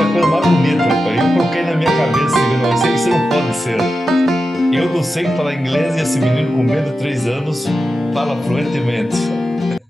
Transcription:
Already playing: steel-string acoustic guitar G#3 C#4 D#4, five-string banjo D#4, upright piano C#6
0.00 steel-string acoustic guitar G#4
0.23 steel-string acoustic guitar C#4 D#4 G#4, upright piano C6
0.42 steel-string acoustic guitar A#2 D3 F3 C4 D4 A#4, five-string banjo F4, upright piano A#5
0.79 upright piano F5
0.90 steel-string acoustic guitar F3 C4 D4, five-string banjo F4, upright piano G5
0.95 steel-string acoustic guitar A#4
1.17 steel-string acoustic guitar C4 D4 A#4, five-string banjo D#4, upright piano G5
1.22 steel-string acoustic guitar F3
1.38 steel-string acoustic guitar F3 C4 D4 A#4, five-string banjo F4
1.86 steel-string acoustic guitar D#3 G3 A#3 D#4 A#4, five-string banjo G4, upright piano A#5
2.14 upright piano D6
2.33 steel-string acoustic guitar G3 A#3 D#4 A#4, five-string banjo G4, upright piano C6
2.64 five-string banjo F4
2.71 upright piano A#5
2.81 steel-string acoustic guitar G3 A#3, five-string banjo G4, upright piano G5
2.85 steel-string acoustic guitar D#4 A#4
3.11 upright piano A5
3.31 steel-string acoustic guitar F3 C4 F4 A4, five-string banjo F4
3.79 steel-string acoustic guitar F3 C4 F4 A4, five-string banjo F4
4.07 steel-string acoustic guitar C4 F4 A4, five-string banjo D#4
4.26 steel-string acoustic guitar F3 C4 F4, five-string banjo F4
4.30 steel-string acoustic guitar A4
4.54 steel-string acoustic guitar C4 F4 A4
4.75 steel-string acoustic guitar F3 C4 F4 A4, upright piano C5
5.23 steel-string acoustic guitar F3 C4 F4 A4, upright piano D#5
5.70 steel-string acoustic guitar F3 C4 F4 A4, upright piano D5
6.00 steel-string acoustic guitar C4 F4 A4
6.20 steel-string acoustic guitar C3 D#3 G3 C4 G4, upright piano D#5
6.67 steel-string acoustic guitar G3 C4 D4 G4, upright piano D5
7.16 steel-string acoustic guitar G3 C4 D4 G4
7.65 steel-string acoustic guitar A#2 D3 F3 A#3 D4 A#4
8.14 steel-string acoustic guitar F3 A#3 D4 A#4
8.42 steel-string acoustic guitar F3 A#3 D4 A#4
8.62 steel-string acoustic guitar F3 A#3 D4 A#4
9.10 steel-string acoustic guitar D#3 F3 A#3 F4 G4
9.58 steel-string acoustic guitar F3 A#3 F4 G4

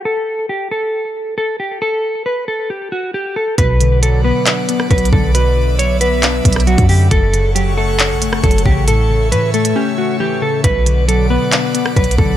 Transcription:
0.05 clean electric guitar A4
0.49 clean electric guitar G4
0.71 clean electric guitar A4
1.38 clean electric guitar A4
1.60 clean electric guitar G4
1.82 clean electric guitar A4
2.26 clean electric guitar B4
2.48 clean electric guitar A4
2.70 clean electric guitar G4
2.92 clean electric guitar F#4
3.14 clean electric guitar G4
3.36 clean electric guitar A4
3.58 808-style bass B1, synth keys B2, analog synth pad B4 D5 F#5 D6, clean electric guitar B4, kick, closed hi-hat
3.80 synth keys D3, closed hi-hat
4.02 synth keys F#3, clean electric guitar A4, closed hi-hat
4.24 synth keys B3, clean electric guitar B4
4.46 synth keys D4, clap, closed hi-hat
4.69 synth keys B3, closed hi-hat
4.80 cross-stick
4.91 808-style bass B1, synth keys F#3, clean electric guitar B4, kick, closed hi-hat
4.98 closed hi-hat
5.05 closed hi-hat
5.13 808-style bass B1, synth keys D3, clean electric guitar A4, kick
5.35 synth keys B2, clean electric guitar B4, analog synth pad E5, closed hi-hat
5.57 synth keys D3
5.79 synth keys F#3, clean electric guitar C#5, closed hi-hat
6.01 synth keys B3, clean electric guitar B4, closed hi-hat
6.23 synth keys D4, clap, closed hi-hat
6.45 808-style bass B1, synth keys B3, kick, closed hi-hat
6.53 cross-stick, closed hi-hat
6.60 closed hi-hat
6.67 synth keys F#3, clean electric guitar F#4, closed hi-hat
6.78 808-style bass F#2, kick, closed hi-hat
6.89 synth keys D3, clean electric guitar G4, open hi-hat
7.11 808-style bass F#1, synth keys F#2, analog synth pad A4 C#5 F#5 C#6, clean electric guitar A4, kick, closed hi-hat
7.34 synth keys C#3, closed hi-hat
7.55 synth keys F#3, clean electric guitar G4, closed hi-hat
7.78 synth keys A3, clean electric guitar A4
7.99 synth keys C#4, clap, closed hi-hat
8.11 808-style bass A1
8.22 synth keys A3, closed hi-hat
8.27 808-style bass F#1
8.33 cross-stick
8.44 808-style bass F#1, synth keys F#3, clean electric guitar A4, kick, closed hi-hat
8.51 closed hi-hat
8.58 closed hi-hat
8.66 808-style bass A1, synth keys C#3, clean electric guitar G4, kick
8.88 synth keys A2, clean electric guitar A4, analog synth pad C#5 E5, closed hi-hat
9.10 synth keys C#3
9.32 808-style bass A2, synth keys E3, clean electric guitar B4, closed hi-hat
9.54 synth keys A3, clean electric guitar A4, closed hi-hat
9.65 closed hi-hat
9.76 synth keys C#4, clean electric guitar G4
9.98 synth keys A3, clean electric guitar F#4
10.20 synth keys E3, clean electric guitar G4
10.42 synth keys C#3, clean electric guitar A4
10.64 808-style bass B1, synth keys B2, analog synth pad B4 D5 F#5 D6, clean electric guitar B4, kick, closed hi-hat
10.86 synth keys D3, closed hi-hat
11.08 synth keys F#3, clean electric guitar A4, closed hi-hat
11.30 synth keys B3, clean electric guitar B4
11.52 synth keys D4, clap, closed hi-hat
11.75 synth keys B3, closed hi-hat
11.86 cross-stick
11.96 808-style bass B1, synth keys F#3, clean electric guitar B4, kick, closed hi-hat
12.04 closed hi-hat
12.11 closed hi-hat
12.18 808-style bass B1, synth keys D3, clean electric guitar A4, kick

